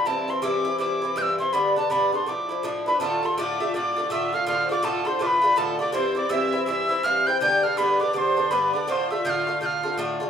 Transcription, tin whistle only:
0.07 0.31 A5 medium
0.30 0.44 C6 medium
0.43 0.79 D6 medium
0.80 1.19 D6 medium
1.18 1.23 G6 medium
1.22 1.39 E6 medium
1.39 1.55 C6 medium
1.53 1.76 B5 medium
1.77 1.93 A5 medium
1.91 2.13 B5 medium
2.14 2.30 C6 medium
2.28 2.64 D6 medium
2.88 3.00 B5 medium
3.02 3.27 A5 medium
3.26 3.38 C6 medium
3.39 3.72 D6 medium
3.75 4.13 D6 medium
4.12 4.36 E6 medium
4.34 4.48 F6 medium
4.48 4.69 F6 loud
4.71 4.86 D6 medium
4.84 5.08 A5 medium
5.07 5.23 C6 medium
5.22 5.28 D6 medium
5.27 5.59 B5 medium
5.58 5.80 A5 medium
5.80 5.93 D6 medium
5.94 6.15 C6 medium
6.16 6.31 D6 medium
6.30 6.67 E6 loud
6.67 7.06 E6 loud
7.04 7.28 F6 medium
7.27 7.40 G6 medium
7.41 7.65 G6 loud
7.63 7.79 F6 loud
7.78 8.02 B5 medium
8.01 8.14 D6 medium
8.14 8.19 D6 medium
8.18 8.52 C6 medium
8.51 8.75 B5 medium
8.74 8.88 D6 medium
8.88 9.12 C6 medium
8.88 8.93 D6 medium
9.11 9.24 E6 medium
9.25 9.31 G6 medium
9.30 9.59 F6 medium
9.61 9.67 G6 medium
9.66 9.96 F6 medium

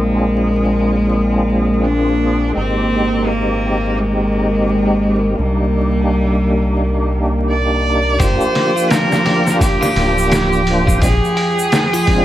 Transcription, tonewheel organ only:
0.00 2.50 C4 medium
0.00 2.51 D4 medium
0.00 2.53 F4 medium
0.00 2.54 G#4 medium
2.53 5.33 G#3 medium
2.53 5.34 C4 medium
2.58 5.35 D#4 medium
2.58 5.37 G4 medium
5.36 8.16 A#3 medium
5.36 8.17 D4 medium
5.40 8.18 D#4 medium
5.40 8.19 G4 medium
8.18 9.21 A#3 medium
8.18 9.22 D4 medium
8.22 9.24 F4 medium
8.22 9.25 G4 medium
9.23 10.62 A#3 medium
9.23 10.64 D4 medium
9.28 10.65 F4 medium
9.28 10.66 G4 medium
10.66 10.99 A#3 medium
10.66 10.99 D4 medium
10.66 11.00 F4 medium
10.66 11.01 C5 medium
11.01 11.13 G#3 medium
11.01 11.14 C4 medium
11.01 11.14 D4 medium
11.01 11.15 F4 medium
12.06 12.25 G#3 loud
12.06 12.25 C4 medium
12.10 12.25 D4 medium
12.10 12.25 F4 loud

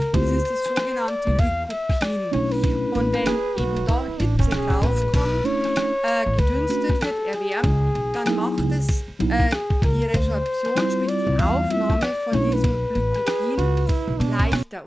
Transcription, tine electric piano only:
0.13 0.37 C4 medium
0.13 0.38 E4 medium
0.13 0.38 F4 medium
0.13 0.38 G4 medium
2.31 3.33 A3 medium
2.31 3.33 C#4 medium
2.31 3.34 D4 medium
2.31 3.34 E4 medium
5.44 5.91 A3 medium
5.44 5.91 C#4 medium
5.44 5.91 D4 medium
5.44 5.92 E4 medium
6.69 6.93 A3 medium
6.69 6.94 C#4 medium
6.69 6.94 D4 medium
6.69 6.94 F#4 medium
8.26 8.72 F#3 medium
8.26 8.73 B3 medium
8.26 8.73 D#4 medium
8.26 8.73 E4 medium
9.19 9.44 F#3 medium
9.19 9.44 B3 medium
9.19 9.44 D#4 medium
9.19 9.44 E4 medium
10.75 11.65 G3 medium
10.75 11.65 C4 medium
10.75 11.65 E4 medium
10.75 11.65 F4 medium
11.69 11.94 G3 medium
11.69 11.94 C4 medium
11.69 11.94 E4 medium
11.69 11.94 F4 medium
12.32 12.63 A3 medium
12.32 12.64 C#4 medium
12.32 12.64 D4 medium
12.32 12.64 E4 medium

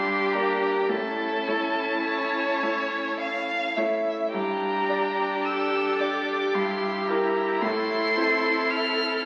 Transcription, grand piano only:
0.00 0.32 G2 medium
0.34 0.86 A#3 soft
0.34 0.86 G4 soft
0.34 0.86 D5 soft
0.89 1.45 A2 soft
1.48 2.59 A3 soft
1.48 2.59 E4 soft
1.48 2.60 C#5 soft
2.63 3.74 A3 soft
2.63 3.74 E4 soft
2.63 3.74 C#5 soft
3.77 4.30 A3 soft
3.77 4.30 E4 soft
3.77 4.30 C#5 soft
4.34 4.88 G2 soft
4.89 5.96 D4 soft
4.89 5.96 G4 soft
4.89 5.97 D5 soft
6.00 6.50 D4 soft
6.00 6.51 G4 soft
6.00 6.51 D5 soft
6.54 7.07 G2 medium
7.08 7.59 E4 soft
7.08 7.59 G4 soft
7.08 7.59 A#4 soft
7.62 8.15 A2 medium
8.17 9.22 C4 medium
8.17 9.22 E4 soft
8.17 9.22 A4 medium

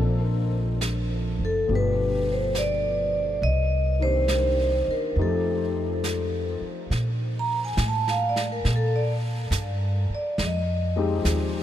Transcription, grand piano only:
0.00 1.66 F3 soft
0.00 1.68 A#3 soft
0.00 1.69 C4 soft
0.00 1.69 D4 soft
0.00 1.70 A4 soft
1.67 3.43 B2 soft
1.67 3.41 F3 soft
1.67 3.42 A3 soft
1.67 3.43 D4 soft
1.72 3.44 G4 soft
3.99 5.15 D#3 soft
3.99 5.16 A#3 soft
3.99 5.17 C4 soft
3.99 5.17 D4 soft
4.04 5.18 G4 soft
5.18 6.91 F3 soft
5.18 6.91 A3 soft
5.18 6.91 C4 soft
5.18 6.92 D#4 soft
5.18 6.92 G4 medium
10.96 11.22 F3 medium
10.96 11.22 G#3 medium
10.96 11.22 C4 medium
10.96 11.23 D#4 soft
10.96 11.23 G4 medium

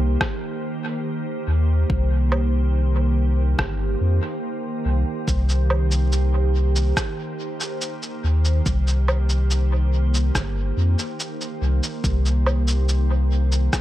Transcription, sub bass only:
0.00 0.17 C2 medium
1.48 1.85 D#2 medium
1.90 3.55 C2 loud
3.59 3.96 G1 medium
4.01 4.20 F2 medium
4.85 5.04 C2 medium
5.28 6.93 C2 loud
8.24 8.61 D#2 medium
8.66 10.31 C2 medium
10.35 10.72 G1 medium
10.77 10.96 F2 medium
11.62 11.80 C2 medium
12.04 13.69 C2 medium

